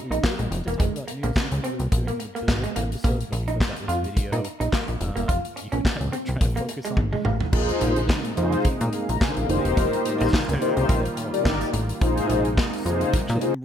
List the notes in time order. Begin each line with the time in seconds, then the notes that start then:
0.11 A#1 D#4, closed hi-hat
0.23 A#3, kick, snare, clap
0.39 A#1, muted clean electric guitar stroke, closed hi-hat
0.51 F1, closed hi-hat
0.67 E1 A#3, closed hi-hat
0.80 F1 G#3, kick, closed hi-hat
0.96 closed hi-hat
1.08 muted clean electric guitar stroke, closed hi-hat
1.23 A#1 A#3, closed hi-hat
1.36 kick, snare, clap
1.52 C#2, closed hi-hat
1.64 C4, closed hi-hat
1.79 C2, closed hi-hat
1.92 A#1, kick, closed hi-hat
2.07 A#3, closed hi-hat
2.20 muted clean electric guitar stroke, closed hi-hat
2.35 A#3, closed hi-hat
2.48 G#1, muted clean electric guitar stroke, kick, snare, clap
2.64 G#3, closed hi-hat
2.76 A1 A#3, closed hi-hat
2.92 closed hi-hat
3.04 A#1 A#3, kick, closed hi-hat
3.21 closed hi-hat
3.32 A#1, muted clean electric guitar stroke, closed hi-hat
3.48 D#4, closed hi-hat
3.60 kick, snare, clap
3.76 closed hi-hat
3.88 F2 F4, closed hi-hat
4.04 closed hi-hat
4.17 A#2, kick, closed hi-hat
4.32 A#2 D#4, closed hi-hat
4.45 muted clean electric guitar stroke, closed hi-hat
4.60 A#1 D#4, closed hi-hat
4.72 A#3, kick, snare, clap
4.88 A#1, muted clean electric guitar stroke, closed hi-hat
5.00 F1, closed hi-hat
5.16 E1 A#3, closed hi-hat
5.28 F1 F4, kick, closed hi-hat
5.45 closed hi-hat
5.56 muted clean electric guitar stroke, closed hi-hat
5.72 A#1 C#4, closed hi-hat
5.85 kick, snare, clap
6.01 C#2, closed hi-hat
6.12 C4, closed hi-hat
6.29 C2, closed hi-hat
6.41 A#1, kick, closed hi-hat
6.56 A#3, closed hi-hat
6.69 muted clean electric guitar stroke, closed hi-hat
6.85 G#3, closed hi-hat
6.97 G#1, muted clean electric guitar stroke, kick, high tom
7.13 G#3, mid tom
7.25 A1 A#3, mid tom
7.41 floor tom
7.52 A#1 C3 G#3 A#3 D#4 F4 G#4 A#4, kick, crash
7.59 C5
7.69 closed hi-hat
7.81 A#1, closed hi-hat
7.96 closed hi-hat
8.09 kick, snare, clap
8.25 closed hi-hat
8.36 F2 D#4 F4 G#4 C5, closed hi-hat
8.52 closed hi-hat
8.65 A#2, kick, closed hi-hat
8.81 A#2, closed hi-hat
8.93 G#4 F5, closed hi-hat
9.09 A#1 A#5, closed hi-hat
9.21 C5 G#5, kick, snare, clap
9.37 A#1 G#4 F5, closed hi-hat
9.49 F1 D#3 G3 D#4 F4 G4 A#4 C5, closed hi-hat
9.65 E1, closed hi-hat
9.77 F1, kick, closed hi-hat
9.93 closed hi-hat
10.05 closed hi-hat
10.21 A#1, closed hi-hat
10.33 kick, snare, clap
10.49 C#2, closed hi-hat
10.61 D#4 G4 A#4 C5, closed hi-hat
10.77 C2, closed hi-hat
10.89 A#1, kick, closed hi-hat
11.05 closed hi-hat
11.17 closed hi-hat
11.33 D#4 G4 A#4 D5, closed hi-hat
11.45 G#1, kick, snare, clap
11.61 closed hi-hat
11.73 A1, closed hi-hat
11.89 closed hi-hat
12.01 A#1 C3 G#3 A#3 D#4 F4 G#4 C5, kick, closed hi-hat
12.17 closed hi-hat
12.30 A#1, closed hi-hat
12.45 closed hi-hat
12.57 kick, snare, clap
12.73 closed hi-hat
12.85 F2 D#4 F4 G#4 C5, closed hi-hat
13.01 closed hi-hat
13.13 A#2, kick, closed hi-hat
13.29 A#2, closed hi-hat
13.41 D#4 F4 G#4 C5, closed hi-hat